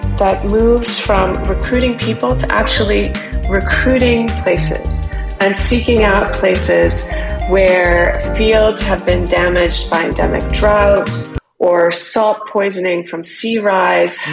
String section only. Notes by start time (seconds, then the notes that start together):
Already playing: G3 D4 F4 A#4
1.16 C3 C4 D#4
3.72 D#3 A#3 D4 G4
5.97 F3 G#3 D#4
8.23 G3 D4 F4 A#4
10.21 C3 C4 D#4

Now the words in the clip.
that moves from recruiting people to actually recruiting places and seeking out places where fields have been damaged by endemic drought or salt poisoning from sea rise mm-hmm.